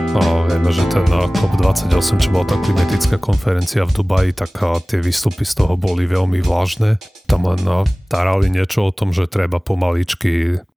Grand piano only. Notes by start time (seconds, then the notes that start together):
Already playing: B2 B3 E4 G4 E5
0.21 B3 E4 G4 E5
0.50 B3 E4 G4 E5
0.78 A2 E3 C4 E4 A4 E5
1.21 C5 E5
1.35 E5 G5
1.50 F#5 A5
1.63 D5 F#5
1.78 C5 E5
1.92 B2 B3 E4 G4 E5
2.20 B3 E4 G4 E5
2.48 B3 E4 G4 A4 B5
2.76 B3 E4 G4 E5 G5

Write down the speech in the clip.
A vieme, že ten COP28, čo bola tá klimatická konferencia v Dubaji, tak tie výstupy z toho boli veľmi vlážne. Tam len tarali niečo o tom, že treba pomaličky